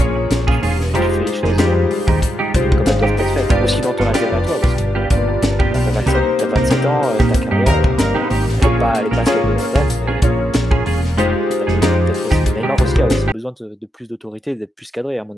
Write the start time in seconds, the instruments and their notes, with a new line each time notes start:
Already playing: grand piano C5
0.00 fingered electric bass A#1, grand piano A#3 C#4 F4 G#4 C#5
0.16 muted clean electric guitar stroke
0.30 fingered electric bass A#1, muted clean electric guitar stroke, snare, closed hi-hat
0.47 clean electric guitar C#4 F4 G#4, kick
0.62 fingered electric bass E1, clean electric guitar C#4 F4 G#4, open hi-hat
0.79 muted clean electric guitar stroke, snare
0.94 fingered electric bass F1, grand piano G3 D#4 F4 G4 C5, clean electric guitar G#3 D#4 G4, closed hi-hat
1.01 grand piano G#3
1.11 muted clean electric guitar stroke
1.26 muted clean electric guitar stroke, closed hi-hat
1.43 fingered electric bass F1, clean electric guitar G#3 D#4 G#4, snare
1.58 fingered electric bass F2, grand piano G3 D#4 F4 G4 C5, clean electric guitar G#3 D#4 G4, snare, closed hi-hat
1.65 grand piano G#3
1.76 muted clean electric guitar stroke
1.90 muted clean electric guitar stroke, open hi-hat
2.07 fingered electric bass D#2, clean electric guitar G#3 D#4 G4, kick
2.22 muted clean electric guitar stroke, kick, closed hi-hat
2.39 clean electric guitar G#3 D#4 G4
2.53 fingered electric bass C2, grand piano G3 D#4 F4 G4 C5, muted clean electric guitar stroke, kick, closed hi-hat
2.61 grand piano G#3
2.71 muted clean electric guitar stroke, kick
2.86 fingered electric bass G#1, grand piano G#4 F5, muted clean electric guitar stroke, snare, closed hi-hat
3.03 clean electric guitar G#3 D#4 G4
3.18 fingered electric bass F#1, clean electric guitar G#3 D#4 G4, grand piano G4 D#5, open hi-hat
3.35 grand piano D#4 C5, muted clean electric guitar stroke, snare
3.49 fingered electric bass G1, clean electric guitar B3 F4 G4, grand piano B3 D4 F4 G4 D5, kick, closed hi-hat
3.67 muted clean electric guitar stroke
3.82 muted clean electric guitar stroke, closed hi-hat
3.99 fingered electric bass G1, clean electric guitar B3 F4 A4, snare
4.13 grand piano B3 D4 F4 G4 D5, clean electric guitar B3 F4 G4, snare, closed hi-hat
4.31 fingered electric bass F1, muted clean electric guitar stroke
4.46 muted clean electric guitar stroke, snare, open hi-hat
4.63 fingered electric bass B1, clean electric guitar B3 F4 G4, kick, snare
4.78 fingered electric bass G1, muted clean electric guitar stroke, closed hi-hat
4.95 clean electric guitar B3 F4 G4
5.10 fingered electric bass G1, grand piano A#3 D4 F4 G4 D5, muted clean electric guitar stroke, kick, closed hi-hat
5.17 grand piano B3
5.28 muted clean electric guitar stroke
5.42 fingered electric bass G1, muted clean electric guitar stroke, snare, closed hi-hat
5.59 clean electric guitar B3 F4 G4, kick
5.74 fingered electric bass B1, clean electric guitar B3 F4 G4, open hi-hat
5.92 muted clean electric guitar stroke, snare
6.06 fingered electric bass C2, clean electric guitar A#3 D#4 G4, grand piano A#3 C4 D#4 G4 B4, closed hi-hat
6.15 grand piano C5
6.24 muted clean electric guitar stroke
6.39 muted clean electric guitar stroke, closed hi-hat
6.56 fingered electric bass C2, clean electric guitar A#3 D#4 A#4, kick, snare
6.70 fingered electric bass C3, clean electric guitar A#3 D#4 G4, grand piano A#3 C4 D#4 G4 C5, snare, closed hi-hat
6.87 muted clean electric guitar stroke
7.02 muted clean electric guitar stroke, open hi-hat
7.19 fingered electric bass A#2, clean electric guitar A#3 D#4 G4, kick, snare
7.34 muted clean electric guitar stroke, kick, closed hi-hat
7.51 fingered electric bass G2, clean electric guitar A#3 D#4 G4
7.66 fingered electric bass D#2, horn section G3 A#3 D#4 A#4, grand piano A#3 C4 D#4 G4 B4, muted clean electric guitar stroke, kick, closed hi-hat
7.74 grand piano C5
7.83 fingered electric bass C2, muted clean electric guitar stroke, kick
7.98 fingered electric bass G1, horn section G3 A#3 D#4 A#4, muted clean electric guitar stroke, snare, closed hi-hat
8.15 clean electric guitar A#3 D#4 G4
8.30 fingered electric bass G#1, clean electric guitar A#3 D#4 G4, open hi-hat
8.47 fingered electric bass A1, muted clean electric guitar stroke, snare
8.62 fingered electric bass A#1, grand piano A#3 C#4 F4 G#4 C#5, clean electric guitar C#4 F4 G#4, kick, closed hi-hat
8.79 muted clean electric guitar stroke
8.94 muted clean electric guitar stroke, closed hi-hat
9.11 fingered electric bass A#1, clean electric guitar C#4 F4 A#4, snare
9.26 grand piano A#3 C#4 F4 G#4 C#5, clean electric guitar C#4 F4 G#4, snare, closed hi-hat
9.43 fingered electric bass G#1, muted clean electric guitar stroke
9.58 muted clean electric guitar stroke, snare, open hi-hat
9.75 fingered electric bass C#2, clean electric guitar C#4 F4 G#4, kick, snare
9.90 fingered electric bass A#1, muted clean electric guitar stroke, closed hi-hat
10.07 clean electric guitar C#4 F4 G#4
10.22 fingered electric bass A#1, grand piano A#3 C#4 F4 G#4 C#5, kick, closed hi-hat
10.39 muted clean electric guitar stroke
10.54 fingered electric bass A#1, muted clean electric guitar stroke, snare, closed hi-hat
10.71 clean electric guitar C#4 F4 G#4, kick
10.85 fingered electric bass E1, clean electric guitar C#4 F4 G#4, open hi-hat
11.03 muted clean electric guitar stroke, snare
11.17 fingered electric bass F1, grand piano G#3 D#4 F4 G4 C5, clean electric guitar G#3 D#4 G4, closed hi-hat
11.35 muted clean electric guitar stroke
11.50 muted clean electric guitar stroke, closed hi-hat
11.67 fingered electric bass F1, clean electric guitar G#3 D#4 G#4, snare
11.82 fingered electric bass F2, grand piano G#3 D#4 F4 G4 C5, clean electric guitar G#3 D#4 G4, snare, closed hi-hat
11.99 muted clean electric guitar stroke
12.14 muted clean electric guitar stroke, open hi-hat
12.31 fingered electric bass D#2, clean electric guitar G#3 D#4 G4, kick, snare
12.46 muted clean electric guitar stroke, kick, closed hi-hat
12.63 clean electric guitar G#3 D#4 G4
12.78 fingered electric bass C2, grand piano G#3 D#4 F4 G4 B4, muted clean electric guitar stroke, kick, closed hi-hat
12.85 grand piano C5
12.96 muted clean electric guitar stroke, kick
13.10 fingered electric bass G#1, muted clean electric guitar stroke, snare, closed hi-hat
13.28 clean electric guitar G#3 D#4 G4